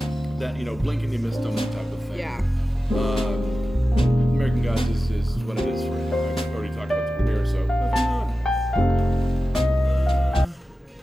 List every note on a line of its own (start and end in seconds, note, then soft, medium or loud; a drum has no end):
0.00 0.74 D2 medium
0.00 2.34 A3 soft
0.00 1.30 C4 soft
0.00 1.34 D4 soft
0.00 2.40 F4 medium
0.77 2.34 A1 medium
0.77 brush sweep soft
1.32 2.37 C4 soft
1.32 2.39 D4 soft
1.56 snare soft
1.56 hi-hat pedal soft
2.36 3.68 F1 medium
2.36 brush sweep soft
2.90 3.94 G#3 soft
2.90 3.97 C4 soft
2.90 3.98 D#4 soft
2.94 3.98 G4 soft
3.16 snare soft
3.16 hi-hat pedal soft
3.74 3.97 B1 medium
3.92 5.54 A#3 soft
3.96 5.29 E1 medium
3.96 5.56 G#3 soft
3.96 5.58 D4 soft
3.96 brush sweep soft
3.96 snare soft
4.03 5.60 G#4 soft
4.76 snare soft
4.76 hi-hat pedal soft
5.34 5.57 A#2 medium
5.57 7.14 D#2 medium
5.57 8.75 A#3 soft
5.57 8.75 C4 soft
5.57 8.75 F4 soft
5.57 7.17 G4 soft
5.57 brush sweep soft
5.57 snare soft
6.12 6.88 C5 medium
6.37 snare soft
6.37 hi-hat pedal soft
6.90 7.73 D5 medium
7.16 8.73 A#1 medium
7.16 8.75 D4 soft
7.16 8.76 G4 soft
7.16 brush sweep soft
7.69 7.93 F5 medium
7.93 8.45 A5 medium
7.93 snare soft
7.93 hi-hat pedal soft
8.46 8.71 G5 medium
8.73 9.51 F1 medium
8.73 10.45 A3 soft
8.73 10.45 C4 soft
8.73 9.49 F5 medium
8.73 brush sweep soft
8.77 10.45 D#4 soft
8.77 10.45 G4 soft
8.77 10.32 A4 medium
9.55 10.30 C2 medium
9.55 10.11 D#5 medium
9.55 snare soft
9.55 hi-hat pedal soft
10.06 10.33 F5 medium
10.06 snare soft
10.33 10.45 C2 medium
10.33 10.45 D#5 soft
10.33 10.45 G5 medium
10.33 brush sweep soft
10.33 snare soft